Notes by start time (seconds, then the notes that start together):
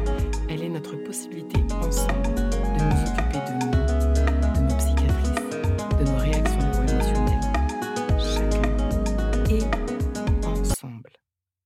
Already playing: G#1 F#3 B3 D#4 G#4 A#5
0.06 C#4, open hi-hat
0.18 G#1, kick, cabasa
0.33 open hi-hat, cabasa, low woodblock
1.52 F#1 F#3 G#3 A#3 C#4 G#4, kick, cabasa, low woodblock
1.69 G#3, open hi-hat
1.82 B4, cabasa
1.97 C#4, open hi-hat, cabasa
2.09 C#5, snare, cabasa
2.24 open hi-hat, low woodblock
2.36 F#1 F#3 G#3 A#3 C#4 F#4, cabasa
2.52 A#3, open hi-hat, cabasa
2.63 G#5, cabasa
2.79 D#3, open hi-hat
2.90 F#3 G#3 A#3 C#4 G#4 F#5, kick, cabasa, low woodblock
3.06 G#3, open hi-hat, cabasa
3.18 A#1, snare, cabasa
3.33 C#4, open hi-hat
3.46 cabasa
3.61 open hi-hat, cabasa, low woodblock
3.72 C#2 G#3 B3 C#4 F#4 G#4 E5, kick, cabasa
3.88 B3, open hi-hat
4.01 cabasa
4.15 D#3, open hi-hat, cabasa
4.27 snare, cabasa, low woodblock
4.42 G#3, open hi-hat
4.53 C#2 G#3 B3 C#4 A#4, kick, cabasa
4.70 C#4, open hi-hat, cabasa
4.82 cabasa
4.97 snare, open hi-hat, low woodblock
5.09 F#4, kick, cabasa
5.24 B3, open hi-hat, cabasa
5.37 snare, cabasa
5.51 D#3, open hi-hat
5.64 F#2, kick, cabasa, low woodblock
5.78 G#3, open hi-hat, cabasa
5.88 G#1 F#3 G#3 B3 D#4 G#4 D#5, kick, cabasa
6.05 C#4, open hi-hat
6.19 cabasa
6.33 open hi-hat, cabasa, low woodblock
6.45 F#4 F#5, snare, cabasa
6.60 B3, open hi-hat
6.72 G#1 F#3 G#3 B3 D#4 F#4, cabasa
6.87 D#3, open hi-hat, cabasa
7.00 G#5, cabasa, low woodblock
7.15 G#3, open hi-hat
7.26 F#3 G#3 B3 D#4 G#4, kick, cabasa
7.42 C#4, open hi-hat, cabasa
7.54 C#2, snare, cabasa
7.69 open hi-hat, low woodblock
7.82 F#4, cabasa
7.96 B3, open hi-hat, cabasa
8.07 G#1 F#3 G#3 B3 C#4 D#4 D#5, kick, cabasa
8.11 G#4
8.24 D#3, open hi-hat
8.36 cabasa, low woodblock
8.51 G#3, open hi-hat, cabasa
8.64 snare, cabasa
8.78 C#4, open hi-hat
8.89 G#1 F#3 G#3 B3 D#4, kick, cabasa
8.93 A#4
9.06 open hi-hat, cabasa, low woodblock
9.18 F#4, cabasa
9.33 B3, snare, open hi-hat
9.45 G#1, kick, cabasa
9.60 C#4, open hi-hat, cabasa
9.73 D#1, snare, cabasa, low woodblock
9.88 B3, open hi-hat
10.00 kick, cabasa
10.15 G#3, open hi-hat, cabasa
10.25 F#1 F#3 G#3 A#3 C#4 G#4, kick, cabasa, low woodblock
10.42 G#3, open hi-hat
10.55 cabasa
10.69 C#4, open hi-hat, frame drum, cabasa